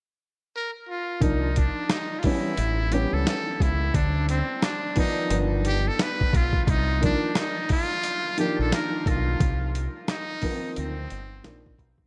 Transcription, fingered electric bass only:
0, 0, Header, 1, 2, 480
1, 0, Start_track
1, 0, Tempo, 681818
1, 860, Time_signature, 4, 2, 24, 8
1, 8491, End_track
2, 0, Start_track
2, 0, Title_t, "Fingered electric bass"
2, 0, Program_c, 0, 33
2, 858, Note_on_c, 0, 36, 85
2, 1183, Note_off_c, 0, 36, 0
2, 1817, Note_on_c, 0, 33, 96
2, 2142, Note_off_c, 0, 33, 0
2, 2201, Note_on_c, 0, 37, 73
2, 2284, Note_off_c, 0, 37, 0
2, 2538, Note_on_c, 0, 37, 87
2, 2742, Note_off_c, 0, 37, 0
2, 2778, Note_on_c, 0, 38, 105
2, 3103, Note_off_c, 0, 38, 0
2, 3735, Note_on_c, 0, 31, 93
2, 4144, Note_off_c, 0, 31, 0
2, 4459, Note_on_c, 0, 35, 79
2, 4663, Note_off_c, 0, 35, 0
2, 4697, Note_on_c, 0, 36, 101
2, 5023, Note_off_c, 0, 36, 0
2, 6049, Note_on_c, 0, 34, 73
2, 6129, Note_off_c, 0, 34, 0
2, 6379, Note_on_c, 0, 35, 78
2, 6583, Note_off_c, 0, 35, 0
2, 6622, Note_on_c, 0, 36, 98
2, 6945, Note_off_c, 0, 36, 0
2, 7587, Note_on_c, 0, 38, 81
2, 7787, Note_off_c, 0, 38, 0
2, 7824, Note_on_c, 0, 31, 82
2, 8026, Note_off_c, 0, 31, 0
2, 8066, Note_on_c, 0, 34, 88
2, 8267, Note_off_c, 0, 34, 0
2, 8296, Note_on_c, 0, 35, 92
2, 8491, Note_off_c, 0, 35, 0
2, 8491, End_track
0, 0, End_of_file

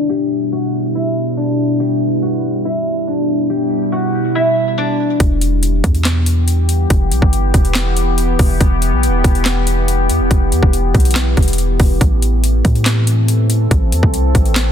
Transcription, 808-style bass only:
0, 0, Header, 1, 2, 480
1, 0, Start_track
1, 0, Key_signature, 1, "minor"
1, 0, Tempo, 425532
1, 107, Time_signature, 4, 2, 24, 8
1, 16596, End_track
2, 0, Start_track
2, 0, Title_t, "808-style bass"
2, 0, Program_c, 0, 38
2, 5867, Note_on_c, 0, 28, 115
2, 6558, Note_off_c, 0, 28, 0
2, 6586, Note_on_c, 0, 40, 108
2, 7741, Note_off_c, 0, 40, 0
2, 7787, Note_on_c, 0, 28, 109
2, 8026, Note_on_c, 0, 35, 99
2, 8043, Note_off_c, 0, 28, 0
2, 8140, Note_off_c, 0, 35, 0
2, 8145, Note_on_c, 0, 31, 102
2, 8491, Note_off_c, 0, 31, 0
2, 8506, Note_on_c, 0, 28, 104
2, 9428, Note_off_c, 0, 28, 0
2, 9468, Note_on_c, 0, 28, 105
2, 9698, Note_off_c, 0, 28, 0
2, 9707, Note_on_c, 0, 28, 112
2, 10067, Note_on_c, 0, 35, 98
2, 10084, Note_off_c, 0, 28, 0
2, 10246, Note_on_c, 0, 28, 101
2, 10263, Note_off_c, 0, 35, 0
2, 10418, Note_off_c, 0, 28, 0
2, 10427, Note_on_c, 0, 28, 108
2, 11386, Note_on_c, 0, 40, 95
2, 11403, Note_off_c, 0, 28, 0
2, 11506, Note_on_c, 0, 28, 96
2, 11523, Note_off_c, 0, 40, 0
2, 11621, Note_off_c, 0, 28, 0
2, 11627, Note_on_c, 0, 28, 108
2, 11867, Note_on_c, 0, 40, 100
2, 11884, Note_off_c, 0, 28, 0
2, 11978, Note_off_c, 0, 40, 0
2, 11985, Note_on_c, 0, 28, 100
2, 12332, Note_off_c, 0, 28, 0
2, 12346, Note_on_c, 0, 35, 109
2, 12807, Note_off_c, 0, 35, 0
2, 12828, Note_on_c, 0, 28, 99
2, 13288, Note_off_c, 0, 28, 0
2, 13307, Note_on_c, 0, 28, 99
2, 13537, Note_off_c, 0, 28, 0
2, 13547, Note_on_c, 0, 33, 115
2, 14238, Note_off_c, 0, 33, 0
2, 14266, Note_on_c, 0, 45, 109
2, 15421, Note_off_c, 0, 45, 0
2, 15465, Note_on_c, 0, 33, 112
2, 15707, Note_on_c, 0, 40, 104
2, 15724, Note_off_c, 0, 33, 0
2, 15818, Note_off_c, 0, 40, 0
2, 15825, Note_on_c, 0, 36, 96
2, 16171, Note_off_c, 0, 36, 0
2, 16185, Note_on_c, 0, 33, 104
2, 16596, Note_off_c, 0, 33, 0
2, 16596, End_track
0, 0, End_of_file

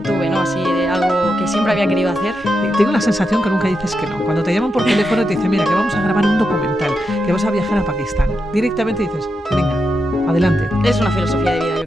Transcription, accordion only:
0, 0, Header, 1, 2, 480
1, 0, Start_track
1, 0, Key_signature, 4, "minor"
1, 0, Tempo, 598802
1, 33, Time_signature, 4, 2, 24, 8
1, 1952, Tempo, 581395
1, 5792, Tempo, 600601
1, 9574, End_track
2, 0, Start_track
2, 0, Title_t, "Accordion"
2, 0, Program_c, 0, 21
2, 44, Note_on_c, 0, 64, 89
2, 1002, Note_on_c, 0, 61, 84
2, 1027, Note_off_c, 0, 64, 0
2, 1924, Note_off_c, 0, 61, 0
2, 1963, Note_on_c, 0, 63, 95
2, 2913, Note_on_c, 0, 68, 88
2, 2952, Note_off_c, 0, 63, 0
2, 3865, Note_on_c, 0, 66, 94
2, 3904, Note_off_c, 0, 68, 0
2, 4314, Note_off_c, 0, 66, 0
2, 4351, Note_on_c, 0, 68, 95
2, 4826, Note_on_c, 0, 66, 95
2, 4842, Note_off_c, 0, 68, 0
2, 5298, Note_on_c, 0, 69, 102
2, 5319, Note_off_c, 0, 66, 0
2, 5755, Note_off_c, 0, 69, 0
2, 5785, Note_on_c, 0, 72, 105
2, 6757, Note_on_c, 0, 68, 79
2, 6778, Note_off_c, 0, 72, 0
2, 6981, Note_off_c, 0, 68, 0
2, 6996, Note_on_c, 0, 66, 86
2, 7222, Note_off_c, 0, 66, 0
2, 7240, Note_on_c, 0, 68, 93
2, 7724, Note_on_c, 0, 66, 89
2, 7741, Note_off_c, 0, 68, 0
2, 8655, Note_off_c, 0, 66, 0
2, 8678, Note_on_c, 0, 68, 87
2, 9574, Note_off_c, 0, 68, 0
2, 9574, End_track
0, 0, End_of_file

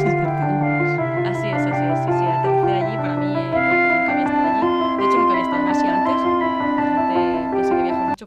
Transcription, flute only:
0, 0, Header, 1, 2, 480
1, 0, Start_track
1, 0, Tempo, 364299
1, 1295, Time_signature, 7, 2, 24, 8
1, 10728, End_track
2, 0, Start_track
2, 0, Title_t, "Flute"
2, 0, Program_c, 0, 73
2, 0, Note_on_c, 0, 77, 69
2, 335, Note_on_c, 0, 79, 72
2, 355, Note_off_c, 0, 77, 0
2, 822, Note_on_c, 0, 77, 69
2, 842, Note_off_c, 0, 79, 0
2, 1297, Note_off_c, 0, 77, 0
2, 1305, Note_on_c, 0, 76, 70
2, 2041, Note_on_c, 0, 77, 78
2, 2061, Note_off_c, 0, 76, 0
2, 2278, Note_on_c, 0, 79, 71
2, 2298, Note_off_c, 0, 77, 0
2, 2749, Note_off_c, 0, 79, 0
2, 2760, Note_on_c, 0, 81, 74
2, 3230, Note_on_c, 0, 79, 82
2, 3250, Note_off_c, 0, 81, 0
2, 3705, Note_on_c, 0, 76, 73
2, 3724, Note_off_c, 0, 79, 0
2, 4327, Note_off_c, 0, 76, 0
2, 4659, Note_on_c, 0, 77, 91
2, 5382, Note_on_c, 0, 79, 88
2, 5402, Note_off_c, 0, 77, 0
2, 5618, Note_on_c, 0, 81, 86
2, 5638, Note_off_c, 0, 79, 0
2, 6087, Note_on_c, 0, 84, 92
2, 6107, Note_off_c, 0, 81, 0
2, 6560, Note_off_c, 0, 84, 0
2, 6568, Note_on_c, 0, 84, 96
2, 7035, Note_on_c, 0, 83, 88
2, 7054, Note_off_c, 0, 84, 0
2, 7500, Note_on_c, 0, 81, 93
2, 7520, Note_off_c, 0, 83, 0
2, 7977, Note_on_c, 0, 84, 94
2, 7997, Note_off_c, 0, 81, 0
2, 8441, Note_on_c, 0, 83, 83
2, 8461, Note_off_c, 0, 84, 0
2, 8938, Note_on_c, 0, 81, 84
2, 8958, Note_off_c, 0, 83, 0
2, 9421, Note_off_c, 0, 81, 0
2, 9429, Note_on_c, 0, 81, 73
2, 9821, Note_off_c, 0, 81, 0
2, 9821, Note_on_c, 0, 81, 57
2, 9919, Note_on_c, 0, 79, 80
2, 9939, Note_off_c, 0, 81, 0
2, 10392, Note_on_c, 0, 81, 74
2, 10412, Note_off_c, 0, 79, 0
2, 10728, Note_off_c, 0, 81, 0
2, 10728, End_track
0, 0, End_of_file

